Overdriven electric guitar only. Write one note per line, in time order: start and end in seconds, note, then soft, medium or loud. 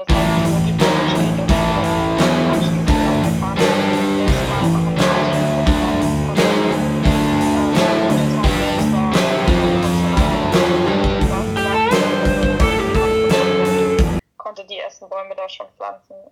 0.10 0.44 A2 medium
0.10 0.44 E3 loud
0.10 0.44 A3 loud
0.45 0.73 A2 soft
0.45 0.73 E3 medium
0.79 1.13 D#3 medium
0.79 1.14 A#3 medium
0.79 1.14 D#4 loud
1.14 1.42 A2 medium
1.14 1.43 E3 medium
1.49 2.17 A2 medium
1.49 2.17 E3 medium
1.49 2.18 A3 medium
2.18 2.52 E3 medium
2.18 2.52 B3 loud
2.18 2.53 E4 medium
2.53 2.81 A2 medium
2.53 2.81 E3 medium
2.87 3.21 D3 loud
2.87 3.21 A3 medium
2.87 3.22 D4 medium
3.22 3.50 A2 medium
3.22 3.51 E3 medium
3.56 4.26 G3 loud
3.56 4.26 D4 loud
3.56 4.27 G4 loud
4.27 4.61 C3 medium
4.27 4.61 G3 medium
4.27 4.61 C4 medium
4.62 4.90 A2 medium
4.62 4.90 E3 medium
4.97 5.64 D3 loud
4.97 5.65 A3 loud
4.97 5.65 D4 loud
5.65 6.00 D3 medium
5.65 6.00 A3 loud
5.65 6.00 D4 loud
6.01 6.29 D3 medium
6.01 6.29 A3 medium
6.35 6.69 G#3 medium
6.35 6.70 D#4 loud
6.35 6.70 G#4 loud
6.70 6.98 D3 medium
6.70 6.98 A3 medium
7.03 7.73 D3 medium
7.03 7.72 A3 medium
7.03 7.73 D4 medium
7.73 8.08 A3 medium
7.73 8.08 E4 medium
7.73 8.08 A4 loud
8.09 8.37 D3 medium
8.09 8.37 A3 medium
8.44 8.77 G3 medium
8.44 8.78 D4 loud
8.44 8.78 G4 loud
8.78 9.06 D3 medium
8.78 9.06 A3 medium
9.12 9.47 C4 medium
9.12 9.47 G4 loud
9.12 9.48 C5 loud
9.47 10.16 F3 loud
9.47 10.16 C4 loud
9.47 10.17 F4 loud
10.17 10.51 D3 medium
10.17 10.51 A3 medium
10.17 10.51 D4 loud
10.52 10.86 F3 loud
10.52 10.86 C4 medium
10.52 10.86 F4 loud
10.86 11.20 G3 medium
10.86 11.20 D4 medium
10.86 11.21 G4 medium